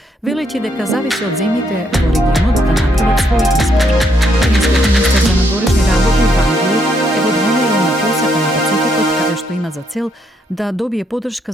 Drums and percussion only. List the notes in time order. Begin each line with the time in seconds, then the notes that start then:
1.12 finger snap, clap
1.94 kick, clap, closed hi-hat
2.15 closed hi-hat
2.36 kick, clap, closed hi-hat
2.56 closed hi-hat
2.77 kick, clap, closed hi-hat
2.98 closed hi-hat
3.19 kick, clap, closed hi-hat
3.39 closed hi-hat
3.45 closed hi-hat
3.51 closed hi-hat
3.55 closed hi-hat
3.60 kick, clap, closed hi-hat
3.81 clap, closed hi-hat
4.01 kick, clap, closed hi-hat
4.22 clap, closed hi-hat
4.43 kick, clap, closed hi-hat
4.54 clap
4.63 clap, closed hi-hat
4.75 clap
4.84 kick, clap, closed hi-hat
4.95 clap
5.05 clap, closed hi-hat
5.11 closed hi-hat
5.16 clap, closed hi-hat
5.21 closed hi-hat
5.25 kick, snare
5.67 kick, crash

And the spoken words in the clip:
велејќи дека зависи од земјите во регионот да направат свој избор. Кинескиот министер за надворешни работи Ванги е во двонеделна посета на Пацификот, каде што има за цел да добие подршка